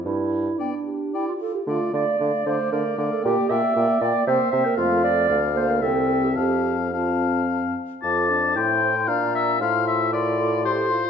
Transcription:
<<
  \new Staff \with { instrumentName = "Flute" } { \time 3/4 \key g \mixolydian \tempo 4 = 114 r4 g''4 g''4 | \key f \major f''8 f''8 f''8 f''8 f''8 f''8 | g''8 g''8 g''8 g''8 g''8 g''8 | f''4 f''4 g''4 |
a''4 a''4. r8 | d'''4 c'''4 bes''4 | c'''4 c'''4 c'''4 | }
  \new Staff \with { instrumentName = "Oboe" } { \time 3/4 \key g \mixolydian r4 d''4 d''4 | \key f \major d''8 d''8 d''8 d''8 d''8 d''8 | d''8 d''8 d''8 d''8 e''8 e''8 | f''4 f''4 e''4 |
f''4 f''4. r8 | a''4 g''4 f''8 e''8 | f''8 e''8 d''4 c''4 | }
  \new Staff \with { instrumentName = "Clarinet" } { \time 3/4 \key g \mixolydian e'4 d'4 e'16 f'16 a'16 g'16 | \key f \major f'8 d''4 c''8 bes'8. a'16 | g'8 e''4 d''8 c''8. bes'16 | f'8 d''4 c''16 bes'16 a'8. g'16 |
g'8. r16 f'4 r4 | a'4 c''8 c''8 d''4 | c''4 bes'8 a'4. | }
  \new Staff \with { instrumentName = "French horn" } { \time 3/4 \key g \mixolydian r4 b8 g'4 f'8 | \key f \major a8 a8 a8 a8 a8 a8 | bes8 bes8 bes8 bes8 bes8 bes8 | a4 a8 bes8 c'4 |
c'4 c'4. r8 | f'8 d'8 e'4 d'4 | f'2 g'8 f'8 | }
  \new Staff \with { instrumentName = "Bassoon" } { \clef bass \time 3/4 \key g \mixolydian g,4 r2 | \key f \major d8 d8 d8 d8 d8 d8 | bes,8 bes,8 bes,8 bes,8 c8 c8 | f,4 d,4 c,4 |
f,2~ f,8 r8 | f,4 a,4 bes,4 | a,2. | }
>>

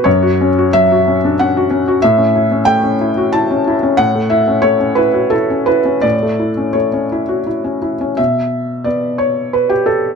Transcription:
\new Staff \with { instrumentName = "Felt piano" } { \time 3/4 \key b \minor \tempo 4 = 89 << { cis''4 e''4 fis''4 | e''4 g''4 a''4 | fis''8 e''8 cis''8 b'8 a'8 b'8 | d''4 cis''4 r4 |
e''4 d''8 cis''8 b'16 g'16 a'8 | } \\ { fis,16 fis'16 cis'16 fis'16 fis16 fis'16 cis'16 d'16 cis'16 fis'16 cis'16 fis'16 | a,16 cis'16 e'16 cis'16 a16 cis'16 e'16 fis'16 e'16 cis'16 e'16 cis'16 | a,16 a16 e'16 cis'16 a16 cis'16 e'16 fis'16 e'16 cis'16 e'16 cis'16 | a,16 a16 e'16 cis'16 a16 cis'16 e'16 fis'16 e'16 cis'16 e'16 cis'16 |
b,4 b2 | } >> }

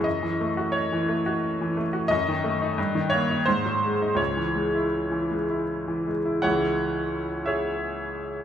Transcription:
<<
  \new Staff \with { instrumentName = "Grand piano" } { \time 3/4 \key cis \minor \tempo 4 = 87 dis''4 cis''4. r8 | dis''4. cis''8 bis'4 | cis''2~ cis''8 r8 | <cis'' fis''>4. <gis' cis'' e''>4. | }
  \new Staff \with { instrumentName = "Grand piano" } { \clef bass \time 3/4 \key cis \minor fis,16 e16 a16 fis'8 e16 a16 fis'8 e16 a16 fis'16 | fis,16 dis16 a16 dis'16 g,16 dis16 ais16 dis'16 gis,16 fis16 gis16 dis'16 | cis,16 e16 gis16 e'8 e16 gis16 e'8 e16 gis16 e'16 | <cis, e gis e'>2. | }
>>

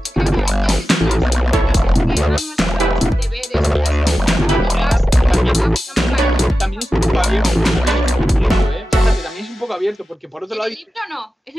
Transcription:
<<
  \new Staff \with { instrumentName = "Synth stab" } { \time 4/4 \key fis \phrygian \tempo 4 = 142 r2. r8 <e' a' cis''>8 | r2 r8 <e' g' b'>8 r4 | r2 r8 <e' g' b'>8 r4 | r2 r8 <d' b' cis''>8 r4 |
r2 r8 <d' b' cis''>8 r4 | <fis' a' e''>8 r8 <fis' a' e''>8 r2 r8 | }
  \new Staff \with { instrumentName = "Wobble bass" } { \clef bass \time 4/4 \key fis \phrygian r16 g,,8 r4. a,,8 r4 r16 | r8 e,,8 d,8 r4. e,,16 r8. | r16 d,8 r4. g,,8 r4 r16 | r8 b,,8 a,,8 r4. b,,16 r8. |
r16 a,,8 r4 a,,8 r4 fis,,8 b,,16 | r1 | }
  \new Staff \with { instrumentName = "Wobble bass" } { \clef bass \time 4/4 \key fis \phrygian r8. g,,4 r4 b,,4~ b,,16 | e,,8 r4. e,,4 r4 | r8. d,4 fis,,8 r8 e,,4~ e,,16 | b,,8 r4. b,,4 r4 |
r8. a,,4 r8 b,,4 r8. | fis,,16 r8. fis,,8 r2 r8 | }
  \new DrumStaff \with { instrumentName = "Drums" } \drummode { \time 4/4 hh8 hh8 hh8 <hho sn>8 <hc hh sn>8 hh8 hh8 <hh bd>8 | <hh bd>8 hh8 hh8 hho8 <hc hh sn>8 hh8 hh16 bd16 hh8 | hh8 hh8 hh8 <hho sn>8 <hc hh sn>8 hh8 hh8 <hh bd>8 | <hh bd>8 hh8 hh8 hho8 <hc hh sn>8 hh8 hh16 bd16 hh8 |
hh8 hh8 hh8 <hho sn>8 <hc hh sn>8 hh8 hh8 <hh bd>8 | <bd sn>4 <cymc bd>4 r4 r4 | }
>>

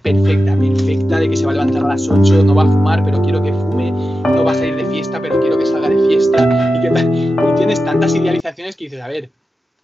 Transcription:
\new Staff \with { instrumentName = "Grand piano" } { \time 4/4 \key c \major \tempo 4 = 58 << { r1 | d''4 c''4 e''4 d''4 | } \\ { g,8 <c' g'>8 <e' g'>8 <c' g'>8 g,8 <b a'>8 <f' a'>8 <b a'>8 | c8 <g g'>8 <e' g'>8 <g g'>8 b,8 <e gis'>8 <d' gis'>8 <e gis'>8 | } >> }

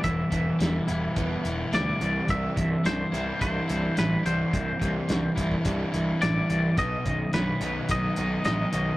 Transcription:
<<
  \new Staff \with { instrumentName = "Clean electric guitar" } { \time 4/4 \key c \lydian \tempo 4 = 107 e''4 r2 d''4 | e''4 c''4 c''4 b'8 c''8~ | c''2. d''4 | dis''4 b'4 dis''4 dis''4 | }
  \new Staff \with { instrumentName = "Overdriven electric guitar" } { \clef bass \time 4/4 \key c \lydian <e g b e'>8 e8 g8 e'8 b8 e'8 g8 c8 | c8 e8 g8 e'8 d'8 e'8 g8 e8 | c8 e8 g8 e'8 d'8 e'8 g8 e8 | b,8 dis8 fis8 dis'8 b8 dis'8 fis8 dis8 | }
  \new Staff \with { instrumentName = "Overdriven electric guitar" } { \clef bass \time 4/4 \key c \lydian <e, b,>8 <e, b, e>8 <e, b,>8 <e, b,>8 <e, b, e>8 <e, b,>8 <e, b,>8 <c e g>8 | <c e g>8 <c e>8 <c e>8 <c e g>8 <c e>8 <c e>8 <c e>8 <c e g>8 | <c e>8 <c e g>8 <c e>8 <c e>8 <c e g>8 <c e>8 <c e>8 <c e>8 | <b, fis b>8 <b, fis>8 <b, fis>8 <b, fis b>8 <b, fis>8 <b, fis>8 <b, fis>8 <b, fis b>8 | }
  \new Staff \with { instrumentName = "Picked electric bass" } { \clef bass \time 4/4 \key c \lydian e,,8 e,,8 e,,8 e,,8 e,,8 e,,8 d,8 c,8 | c,8 c,8 c,8 c,8 c,8 c,8 a,,8 c,8 | c,8 c,8 c,8 c,8 c,8 c,8 a,,8 c,8 | b,,8 b,,8 b,,8 b,,8 b,,8 b,,8 a,,8 b,,8 | }
  \new DrumStaff \with { instrumentName = "Drums" } \drummode { \time 4/4 <hh bd>8 <hh bd>8 <hh sn>8 hh8 <hh bd>8 hh8 <hh sn>8 hh8 | <hh bd>8 <hh bd>8 <hh sn>8 hh8 <hh bd>8 hh8 <hh sn>8 hh8 | <hh bd>8 <hh bd>8 <hh sn>8 <hh bd>16 bd16 <hh bd>8 hh8 <hh sn>8 hh8 | <hh bd>8 <hh bd>8 <hh sn>8 hh8 <hh bd>8 hh8 <hh sn>8 hh8 | }
>>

